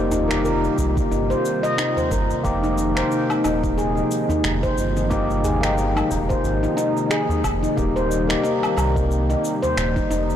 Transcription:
Already playing: analog synth bass F1, analog synth pad C3 D#3 G3 A#3 F4, tine electric piano A#3 D#4 G4, handpan D#4, singing bowl D#4
0.11 handpan D#4, tabla ge, cabasa
0.28 tine electric piano A#3 D#4 G4, finger snap, cabasa
0.45 handpan A#4, cabasa
0.64 cabasa
0.77 analog synth bass C2, kick, tabla na, cabasa
0.97 kick, cabasa
1.11 analog synth bass G1, handpan D#4, cabasa
1.30 handpan C5, tabla tin, cabasa
1.45 cabasa
1.63 handpan D#5, tabla tin, cabasa
1.78 handpan D#4, finger snap, tabla na, cabasa
1.97 handpan C5, tabla ge, cabasa
2.11 analog synth bass G1, handpan A#4, kick, cabasa
2.30 tabla na, tabla tin, cabasa
2.43 analog synth bass F1, analog synth pad D#3 F3 G#3 D#4, tine electric piano A#3 D#4 G4, kick, cabasa
2.63 handpan D#4, cabasa
2.78 cabasa
2.95 tine electric piano A#3 D#4, handpan C5, finger snap, cabasa
2.99 tine electric piano G5
3.11 cabasa
3.30 handpan D#4, cabasa, low woodblock
3.44 analog synth bass D#1, handpan D#4, cabasa, low woodblock
3.64 kick, cabasa
3.78 handpan G#4, cabasa
3.97 cabasa
4.11 cabasa
4.29 handpan D#4, tabla ge, cabasa
4.44 analog synth bass F1, finger snap, cabasa
4.63 handpan C5, kick, cabasa
4.78 analog synth bass G1, tabla tin, cabasa
4.97 handpan D#4, cabasa
5.10 tine electric piano A#3 D#4 G4, handpan D#4, kick, cabasa
5.30 cabasa
5.44 handpan G#4, tabla ge, cabasa
5.61 tine electric piano A#3 D#4 G5, finger snap, cabasa
5.78 cabasa
5.96 handpan D#4, cabasa, low woodblock
6.11 analog synth bass D#1, kick, tabla na, cabasa
6.29 handpan C5, kick, cabasa
6.45 analog synth bass G#1, cabasa
6.63 handpan D#4, tabla tin, cabasa
6.77 handpan D#4, cabasa
6.97 tabla tin, cabasa
7.10 handpan G#4, finger snap, tabla na, cabasa
7.29 tabla ge, cabasa
7.44 analog synth bass F1, kick, cabasa, low woodblock
7.63 handpan D#4, tabla na, tabla tin, cabasa
7.76 analog synth bass D#1, analog synth pad G3 A#3, tine electric piano A#3 D#4 G4, kick, cabasa
7.96 handpan C5, cabasa
8.11 cabasa
8.27 tine electric piano A#3 D#4 G4, handpan D#4, finger snap, cabasa
8.44 handpan D#4, cabasa
8.63 cabasa, low woodblock
8.77 analog synth bass C2, handpan A#4, tabla tin, cabasa, low woodblock
8.96 kick, cabasa
9.11 cabasa
9.30 handpan D#4, cabasa
9.45 cabasa
9.63 handpan C5, tabla ge, cabasa
9.77 analog synth bass D#1, finger snap, cabasa
9.96 handpan D#4, kick, cabasa
10.10 analog synth bass F1, handpan D#4, tabla tin, cabasa
10.30 cabasa

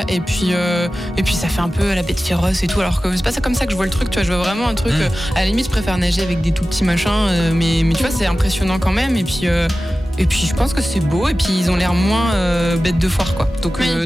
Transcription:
Already playing: ambient pad B2 G#3 A#3 D#4 F#4
1.81 808-style bass D#1, ambient pad D#3 F#3 C#4 F#4, synth pluck C#5, kick, closed hi-hat, crash
2.03 closed hi-hat
2.08 closed hi-hat
2.14 808-style bass D#2, closed hi-hat
2.19 closed hi-hat
2.25 closed hi-hat
2.47 808-style bass D#1, kick
2.69 synth pluck D#5, snare, closed hi-hat
2.90 808-style bass D#1, kick
3.13 closed hi-hat
3.34 closed hi-hat
3.56 808-style bass D#1, synth pluck C#5, kick, closed hi-hat
3.78 closed hi-hat
3.84 closed hi-hat
3.89 closed hi-hat
3.95 closed hi-hat
4.00 closed hi-hat
4.22 808-style bass D#1, kick
4.44 synth pluck D#5, snare, closed hi-hat
4.66 808-style bass D#1, synth pluck C#5, kick
4.77 cross-stick
4.88 808-style bass D#1, closed hi-hat
5.10 closed hi-hat
5.31 808-style bass G#1, ambient pad D#3 G#3 B3, synth pluck B4, kick, closed hi-hat
5.53 closed hi-hat
5.59 closed hi-hat
5.64 closed hi-hat
5.70 closed hi-hat
5.75 closed hi-hat
5.97 808-style bass G#1, kick
6.19 synth pluck C#5, snare, closed hi-hat
6.41 808-style bass G#1, kick
6.63 closed hi-hat
6.85 closed hi-hat
7.07 808-style bass G#1, synth pluck B4, kick, closed hi-hat
7.29 closed hi-hat
7.36 cross-stick, closed hi-hat
7.43 closed hi-hat
7.51 closed hi-hat
7.72 808-style bass G#1, kick
7.94 synth pluck C#5, snare, closed hi-hat
8.15 808-style bass G#1, synth pluck B4, kick
8.27 cross-stick
8.38 808-style bass G#1, closed hi-hat
8.60 closed hi-hat
8.68 closed hi-hat
8.75 closed hi-hat
8.82 808-style bass C#2, ambient pad C#3 E3 G#3 E4, synth pluck C#5, kick, closed hi-hat
9.04 closed hi-hat
9.09 closed hi-hat
9.15 808-style bass C#3, closed hi-hat
9.20 closed hi-hat
9.26 closed hi-hat
9.48 808-style bass C#2, kick
9.69 synth pluck D#5, snare, closed hi-hat
9.91 808-style bass C#2, kick
10.13 closed hi-hat
10.35 closed hi-hat
10.57 808-style bass C#2, synth pluck C#5, kick, closed hi-hat
10.79 closed hi-hat
10.84 closed hi-hat
10.90 closed hi-hat
10.95 closed hi-hat
11.01 closed hi-hat
11.23 808-style bass C#2, kick
11.45 synth pluck D#5, snare, closed hi-hat
11.66 808-style bass C#2, synth pluck C#5, kick
11.77 cross-stick
11.88 808-style bass C#2, closed hi-hat
12.10 closed hi-hat
12.32 808-style bass E1, synth pluck B4, kick, closed hi-hat
12.54 closed hi-hat
12.60 closed hi-hat
12.65 closed hi-hat
12.71 closed hi-hat
12.76 closed hi-hat
12.98 808-style bass E1, kick
13.20 synth pluck C#5, snare, closed hi-hat
13.41 808-style bass E1, kick
13.64 closed hi-hat
13.85 closed hi-hat

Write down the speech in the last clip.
Et puis, euh, et puis ça fait un peu la bête féroce et tout. Alors que c'est pas ça comme ça que je vois le truc. Tu vois, je vois vraiment un truc. Mm. euh, à la limite, je préfère nager avec des tout petits machins. euh, mais, mais tu vois, c'est impressionnant quand même. Et puis. euh, et puis je pense que c'est beau et puis ils ont l'air moins euh, bêtes de foire quoi. Donc euh, Oui.